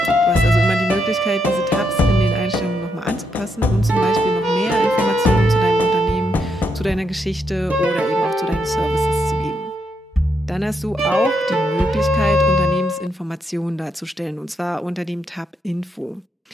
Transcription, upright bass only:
0, 0, Header, 1, 2, 480
1, 0, Start_track
1, 0, Tempo, 544959
1, 321, Time_signature, 3, 2, 24, 8
1, 11510, End_track
2, 0, Start_track
2, 0, Title_t, "Upright bass"
2, 0, Program_c, 0, 32
2, 311, Note_on_c, 0, 33, 90
2, 508, Note_off_c, 0, 33, 0
2, 1757, Note_on_c, 0, 33, 79
2, 1951, Note_off_c, 0, 33, 0
2, 3197, Note_on_c, 0, 33, 91
2, 3389, Note_off_c, 0, 33, 0
2, 4632, Note_on_c, 0, 33, 87
2, 4825, Note_off_c, 0, 33, 0
2, 5356, Note_on_c, 0, 43, 73
2, 5570, Note_off_c, 0, 43, 0
2, 5592, Note_on_c, 0, 40, 83
2, 5808, Note_off_c, 0, 40, 0
2, 5827, Note_on_c, 0, 38, 81
2, 6045, Note_off_c, 0, 38, 0
2, 6071, Note_on_c, 0, 38, 76
2, 6842, Note_off_c, 0, 38, 0
2, 7507, Note_on_c, 0, 38, 81
2, 8280, Note_off_c, 0, 38, 0
2, 8947, Note_on_c, 0, 38, 78
2, 9722, Note_off_c, 0, 38, 0
2, 10394, Note_on_c, 0, 38, 90
2, 11168, Note_off_c, 0, 38, 0
2, 11510, End_track
0, 0, End_of_file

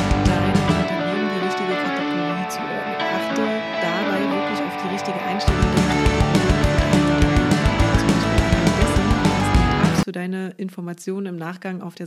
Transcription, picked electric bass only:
0, 0, Header, 1, 2, 480
1, 0, Start_track
1, 0, Tempo, 290416
1, 1377, Time_signature, 4, 2, 24, 8
1, 16576, End_track
2, 0, Start_track
2, 0, Title_t, "Picked electric bass"
2, 0, Program_c, 0, 34
2, 188, Note_on_c, 0, 31, 93
2, 371, Note_off_c, 0, 31, 0
2, 428, Note_on_c, 0, 31, 100
2, 611, Note_off_c, 0, 31, 0
2, 639, Note_on_c, 0, 31, 93
2, 834, Note_off_c, 0, 31, 0
2, 879, Note_on_c, 0, 31, 92
2, 1074, Note_off_c, 0, 31, 0
2, 1119, Note_on_c, 0, 40, 97
2, 1313, Note_off_c, 0, 40, 0
2, 9055, Note_on_c, 0, 38, 105
2, 9267, Note_off_c, 0, 38, 0
2, 9295, Note_on_c, 0, 38, 98
2, 9507, Note_off_c, 0, 38, 0
2, 9542, Note_on_c, 0, 38, 99
2, 9751, Note_off_c, 0, 38, 0
2, 9773, Note_on_c, 0, 38, 89
2, 9985, Note_off_c, 0, 38, 0
2, 10018, Note_on_c, 0, 38, 103
2, 10228, Note_off_c, 0, 38, 0
2, 10255, Note_on_c, 0, 38, 89
2, 10466, Note_off_c, 0, 38, 0
2, 10495, Note_on_c, 0, 33, 96
2, 10707, Note_off_c, 0, 33, 0
2, 10733, Note_on_c, 0, 38, 102
2, 10945, Note_off_c, 0, 38, 0
2, 10967, Note_on_c, 0, 38, 108
2, 11182, Note_off_c, 0, 38, 0
2, 11208, Note_on_c, 0, 38, 103
2, 11423, Note_off_c, 0, 38, 0
2, 11462, Note_on_c, 0, 38, 98
2, 11882, Note_off_c, 0, 38, 0
2, 11929, Note_on_c, 0, 50, 94
2, 12143, Note_off_c, 0, 50, 0
2, 12175, Note_on_c, 0, 47, 97
2, 12386, Note_off_c, 0, 47, 0
2, 12412, Note_on_c, 0, 50, 101
2, 12625, Note_off_c, 0, 50, 0
2, 12649, Note_on_c, 0, 31, 105
2, 12863, Note_off_c, 0, 31, 0
2, 12893, Note_on_c, 0, 33, 112
2, 13105, Note_off_c, 0, 33, 0
2, 13130, Note_on_c, 0, 33, 97
2, 13344, Note_off_c, 0, 33, 0
2, 13376, Note_on_c, 0, 33, 92
2, 13587, Note_off_c, 0, 33, 0
2, 13617, Note_on_c, 0, 33, 95
2, 13828, Note_off_c, 0, 33, 0
2, 13854, Note_on_c, 0, 33, 93
2, 14066, Note_off_c, 0, 33, 0
2, 14089, Note_on_c, 0, 33, 101
2, 14303, Note_off_c, 0, 33, 0
2, 14330, Note_on_c, 0, 28, 98
2, 14544, Note_off_c, 0, 28, 0
2, 14571, Note_on_c, 0, 30, 101
2, 14784, Note_off_c, 0, 30, 0
2, 14813, Note_on_c, 0, 31, 108
2, 15025, Note_off_c, 0, 31, 0
2, 15046, Note_on_c, 0, 31, 99
2, 15262, Note_off_c, 0, 31, 0
2, 15289, Note_on_c, 0, 31, 93
2, 15716, Note_off_c, 0, 31, 0
2, 15778, Note_on_c, 0, 28, 91
2, 15988, Note_off_c, 0, 28, 0
2, 16021, Note_on_c, 0, 38, 100
2, 16231, Note_off_c, 0, 38, 0
2, 16253, Note_on_c, 0, 40, 99
2, 16466, Note_off_c, 0, 40, 0
2, 16492, Note_on_c, 0, 40, 91
2, 16576, Note_off_c, 0, 40, 0
2, 16576, End_track
0, 0, End_of_file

